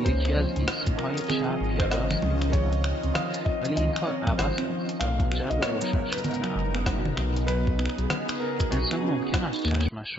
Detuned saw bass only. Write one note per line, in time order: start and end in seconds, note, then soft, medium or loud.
0.06 0.45 C#2 loud
0.56 0.64 C#2 loud
1.60 2.16 G#1 loud
2.22 2.93 C#2 medium
3.03 3.11 C#2 medium
3.77 3.89 C#2 medium
4.39 4.51 G#1 medium
5.01 5.40 B1 loud
5.51 5.58 B1 loud
6.55 7.11 F#1 loud
7.17 7.87 B1 medium
7.98 8.06 B1 medium
8.72 8.84 B1 medium
9.65 9.87 D#2 loud